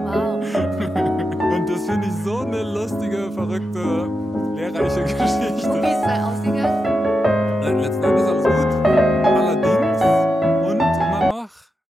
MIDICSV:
0, 0, Header, 1, 2, 480
1, 0, Start_track
1, 0, Key_signature, 4, "minor"
1, 0, Tempo, 408719
1, 652, Time_signature, 3, 2, 24, 8
1, 1132, Tempo, 452148
1, 1612, Tempo, 494234
1, 3052, Tempo, 473934
1, 4972, Tempo, 411523
1, 7372, Tempo, 397088
1, 12757, End_track
2, 0, Start_track
2, 0, Title_t, "Grand piano"
2, 0, Program_c, 0, 0
2, 0, Control_c, 0, 64, 127
2, 0, Note_on_c, 0, 40, 45
2, 0, Note_on_c, 0, 56, 39
2, 0, Note_on_c, 0, 61, 39
2, 0, Note_on_c, 0, 68, 42
2, 0, Note_on_c, 0, 78, 68
2, 0, Note_on_c, 0, 80, 70
2, 131, Note_off_c, 0, 56, 0
2, 132, Note_off_c, 0, 61, 0
2, 133, Note_off_c, 0, 68, 0
2, 152, Note_on_c, 0, 76, 67
2, 164, Note_off_c, 0, 78, 0
2, 178, Note_on_c, 0, 56, 37
2, 179, Note_on_c, 0, 68, 40
2, 184, Note_on_c, 0, 61, 37
2, 192, Control_c, 0, 64, 0
2, 200, Note_off_c, 0, 80, 0
2, 204, Note_off_c, 0, 40, 0
2, 606, Note_off_c, 0, 56, 0
2, 607, Note_off_c, 0, 68, 0
2, 609, Note_off_c, 0, 61, 0
2, 640, Note_off_c, 0, 76, 0
2, 642, Note_on_c, 0, 75, 56
2, 662, Note_on_c, 0, 42, 43
2, 887, Control_c, 0, 64, 127
2, 1123, Note_off_c, 0, 42, 0
2, 1124, Note_on_c, 0, 78, 60
2, 1127, Note_off_c, 0, 75, 0
2, 1143, Note_on_c, 0, 63, 34
2, 1145, Note_on_c, 0, 57, 34
2, 1151, Note_on_c, 0, 66, 37
2, 1574, Note_off_c, 0, 63, 0
2, 1575, Note_off_c, 0, 57, 0
2, 1579, Note_off_c, 0, 66, 0
2, 1597, Note_on_c, 0, 81, 65
2, 1608, Note_off_c, 0, 78, 0
2, 1619, Note_on_c, 0, 57, 34
2, 1621, Note_on_c, 0, 63, 34
2, 1621, Note_on_c, 0, 66, 35
2, 1623, Control_c, 0, 64, 0
2, 2046, Note_off_c, 0, 57, 0
2, 2047, Note_off_c, 0, 63, 0
2, 2047, Note_off_c, 0, 66, 0
2, 2068, Note_on_c, 0, 80, 53
2, 2074, Note_off_c, 0, 81, 0
2, 2089, Note_on_c, 0, 44, 41
2, 2309, Control_c, 0, 64, 127
2, 2552, Note_off_c, 0, 44, 0
2, 2560, Note_on_c, 0, 56, 32
2, 2571, Note_on_c, 0, 64, 33
2, 2574, Note_on_c, 0, 61, 29
2, 3013, Note_off_c, 0, 56, 0
2, 3018, Note_off_c, 0, 64, 0
2, 3020, Note_off_c, 0, 61, 0
2, 3060, Note_on_c, 0, 56, 33
2, 3061, Note_on_c, 0, 61, 32
2, 3069, Note_on_c, 0, 64, 37
2, 3071, Control_c, 0, 64, 0
2, 3502, Note_off_c, 0, 56, 0
2, 3503, Note_off_c, 0, 61, 0
2, 3507, Note_off_c, 0, 64, 0
2, 3543, Note_on_c, 0, 44, 41
2, 3739, Control_c, 0, 64, 127
2, 3990, Note_off_c, 0, 44, 0
2, 3995, Note_on_c, 0, 56, 30
2, 3999, Note_on_c, 0, 60, 31
2, 4007, Note_on_c, 0, 63, 34
2, 4457, Note_off_c, 0, 56, 0
2, 4459, Note_off_c, 0, 60, 0
2, 4463, Note_off_c, 0, 63, 0
2, 4511, Note_on_c, 0, 60, 30
2, 4513, Note_on_c, 0, 56, 31
2, 4517, Control_c, 0, 64, 0
2, 4520, Note_on_c, 0, 63, 35
2, 4741, Note_off_c, 0, 80, 0
2, 4936, Note_off_c, 0, 60, 0
2, 4938, Note_off_c, 0, 56, 0
2, 4941, Note_off_c, 0, 63, 0
2, 4965, Note_on_c, 0, 73, 66
2, 4979, Note_on_c, 0, 68, 46
2, 4991, Note_on_c, 0, 37, 47
2, 5198, Control_c, 0, 64, 127
2, 5426, Note_off_c, 0, 68, 0
2, 5438, Note_off_c, 0, 73, 0
2, 5441, Note_on_c, 0, 78, 73
2, 5451, Note_off_c, 0, 37, 0
2, 5456, Note_on_c, 0, 73, 54
2, 5471, Note_on_c, 0, 56, 40
2, 5473, Control_c, 0, 64, 0
2, 5476, Note_on_c, 0, 64, 40
2, 5478, Note_on_c, 0, 61, 38
2, 5917, Note_off_c, 0, 56, 0
2, 5920, Note_off_c, 0, 64, 0
2, 5921, Note_off_c, 0, 61, 0
2, 5921, Note_off_c, 0, 73, 0
2, 5949, Note_off_c, 0, 78, 0
2, 5956, Note_on_c, 0, 76, 59
2, 5969, Note_on_c, 0, 73, 46
2, 5975, Note_on_c, 0, 61, 40
2, 5977, Note_on_c, 0, 56, 38
2, 5979, Note_on_c, 0, 64, 43
2, 6185, Note_on_c, 0, 78, 71
2, 6188, Note_off_c, 0, 73, 0
2, 6198, Note_off_c, 0, 76, 0
2, 6205, Note_on_c, 0, 75, 52
2, 6390, Note_off_c, 0, 61, 0
2, 6392, Note_off_c, 0, 56, 0
2, 6393, Note_off_c, 0, 64, 0
2, 6414, Note_on_c, 0, 80, 70
2, 6415, Note_off_c, 0, 75, 0
2, 6420, Note_off_c, 0, 78, 0
2, 6432, Note_on_c, 0, 76, 52
2, 6436, Note_on_c, 0, 44, 47
2, 6647, Control_c, 0, 64, 127
2, 6881, Note_off_c, 0, 44, 0
2, 6905, Control_c, 0, 64, 0
2, 6909, Note_on_c, 0, 56, 42
2, 6916, Note_on_c, 0, 61, 39
2, 6916, Note_on_c, 0, 64, 44
2, 7086, Note_off_c, 0, 76, 0
2, 7117, Note_on_c, 0, 78, 69
2, 7124, Note_off_c, 0, 80, 0
2, 7129, Note_on_c, 0, 75, 51
2, 7334, Note_off_c, 0, 56, 0
2, 7338, Note_off_c, 0, 61, 0
2, 7338, Note_off_c, 0, 64, 0
2, 7354, Note_off_c, 0, 75, 0
2, 7365, Note_off_c, 0, 78, 0
2, 7365, Note_on_c, 0, 76, 80
2, 7383, Note_on_c, 0, 73, 62
2, 7393, Note_on_c, 0, 56, 39
2, 7393, Note_on_c, 0, 61, 42
2, 7399, Note_on_c, 0, 64, 44
2, 7588, Note_off_c, 0, 73, 0
2, 7606, Note_on_c, 0, 73, 68
2, 7612, Note_off_c, 0, 76, 0
2, 7615, Note_on_c, 0, 69, 54
2, 7812, Note_off_c, 0, 56, 0
2, 7812, Note_off_c, 0, 61, 0
2, 7816, Note_off_c, 0, 64, 0
2, 7832, Note_off_c, 0, 69, 0
2, 7844, Note_off_c, 0, 73, 0
2, 7846, Note_on_c, 0, 75, 74
2, 7854, Note_on_c, 0, 72, 58
2, 7863, Note_on_c, 0, 44, 51
2, 8090, Control_c, 0, 64, 127
2, 8312, Note_off_c, 0, 44, 0
2, 8344, Note_on_c, 0, 56, 43
2, 8353, Note_on_c, 0, 60, 47
2, 8357, Note_on_c, 0, 66, 44
2, 8762, Note_off_c, 0, 72, 0
2, 8772, Note_off_c, 0, 56, 0
2, 8777, Note_off_c, 0, 60, 0
2, 8779, Note_off_c, 0, 66, 0
2, 8799, Note_on_c, 0, 73, 78
2, 8806, Note_off_c, 0, 75, 0
2, 8813, Note_on_c, 0, 69, 58
2, 8822, Control_c, 0, 64, 0
2, 8823, Note_on_c, 0, 56, 50
2, 8826, Note_on_c, 0, 60, 45
2, 8830, Note_on_c, 0, 66, 49
2, 9261, Note_off_c, 0, 56, 0
2, 9263, Note_off_c, 0, 60, 0
2, 9265, Note_off_c, 0, 66, 0
2, 9270, Note_off_c, 0, 69, 0
2, 9298, Note_off_c, 0, 73, 0
2, 9302, Note_on_c, 0, 72, 76
2, 9318, Note_on_c, 0, 68, 53
2, 9320, Note_on_c, 0, 39, 58
2, 9531, Control_c, 0, 64, 127
2, 9759, Note_off_c, 0, 68, 0
2, 9779, Note_off_c, 0, 39, 0
2, 9784, Note_off_c, 0, 72, 0
2, 9784, Note_on_c, 0, 75, 84
2, 9793, Note_on_c, 0, 56, 44
2, 9805, Note_on_c, 0, 60, 46
2, 9805, Note_on_c, 0, 66, 52
2, 9866, Note_off_c, 0, 75, 0
2, 9882, Note_on_c, 0, 76, 72
2, 9936, Note_on_c, 0, 75, 78
2, 9947, Note_on_c, 0, 72, 57
2, 9956, Note_off_c, 0, 76, 0
2, 10227, Note_off_c, 0, 56, 0
2, 10233, Note_off_c, 0, 60, 0
2, 10233, Note_off_c, 0, 66, 0
2, 10248, Note_off_c, 0, 72, 0
2, 10260, Note_on_c, 0, 80, 87
2, 10265, Note_off_c, 0, 75, 0
2, 10281, Note_on_c, 0, 56, 47
2, 10284, Control_c, 0, 64, 0
2, 10286, Note_on_c, 0, 75, 66
2, 10291, Note_on_c, 0, 60, 50
2, 10302, Note_on_c, 0, 66, 51
2, 10704, Note_off_c, 0, 56, 0
2, 10709, Note_off_c, 0, 60, 0
2, 10715, Note_off_c, 0, 66, 0
2, 10720, Note_off_c, 0, 75, 0
2, 10730, Note_on_c, 0, 73, 82
2, 10740, Note_off_c, 0, 80, 0
2, 10750, Note_on_c, 0, 69, 63
2, 10759, Note_on_c, 0, 45, 56
2, 10953, Note_off_c, 0, 73, 0
2, 10962, Note_off_c, 0, 69, 0
2, 10964, Note_on_c, 0, 76, 74
2, 10971, Note_on_c, 0, 73, 56
2, 10973, Control_c, 0, 64, 127
2, 11188, Note_off_c, 0, 73, 0
2, 11192, Note_on_c, 0, 78, 90
2, 11202, Note_off_c, 0, 45, 0
2, 11204, Note_off_c, 0, 76, 0
2, 11206, Note_on_c, 0, 73, 69
2, 11213, Note_on_c, 0, 52, 45
2, 11219, Control_c, 0, 64, 0
2, 11224, Note_on_c, 0, 61, 45
2, 11227, Note_on_c, 0, 64, 51
2, 11646, Note_off_c, 0, 52, 0
2, 11652, Note_off_c, 0, 61, 0
2, 11654, Note_off_c, 0, 64, 0
2, 11657, Note_off_c, 0, 73, 0
2, 11684, Note_off_c, 0, 78, 0
2, 11684, Note_on_c, 0, 76, 70
2, 11699, Note_on_c, 0, 52, 48
2, 11701, Note_on_c, 0, 73, 55
2, 11708, Note_on_c, 0, 64, 48
2, 11709, Note_on_c, 0, 61, 46
2, 12117, Note_off_c, 0, 52, 0
2, 12122, Note_off_c, 0, 64, 0
2, 12123, Note_off_c, 0, 61, 0
2, 12132, Note_off_c, 0, 73, 0
2, 12143, Note_off_c, 0, 76, 0
2, 12144, Note_on_c, 0, 81, 88
2, 12161, Note_on_c, 0, 76, 62
2, 12163, Note_on_c, 0, 40, 53
2, 12380, Note_off_c, 0, 76, 0
2, 12384, Control_c, 0, 64, 127
2, 12388, Note_off_c, 0, 81, 0
2, 12391, Note_on_c, 0, 80, 72
2, 12404, Note_on_c, 0, 76, 57
2, 12631, Note_off_c, 0, 40, 0
2, 12631, Note_off_c, 0, 76, 0
2, 12639, Note_on_c, 0, 78, 80
2, 12642, Note_off_c, 0, 80, 0
2, 12654, Note_on_c, 0, 73, 66
2, 12661, Control_c, 0, 64, 0
2, 12661, Note_on_c, 0, 52, 42
2, 12665, Note_on_c, 0, 61, 43
2, 12673, Note_on_c, 0, 64, 44
2, 12757, Note_off_c, 0, 52, 0
2, 12757, Note_off_c, 0, 61, 0
2, 12757, Note_off_c, 0, 64, 0
2, 12757, Note_off_c, 0, 73, 0
2, 12757, Note_off_c, 0, 78, 0
2, 12757, End_track
0, 0, End_of_file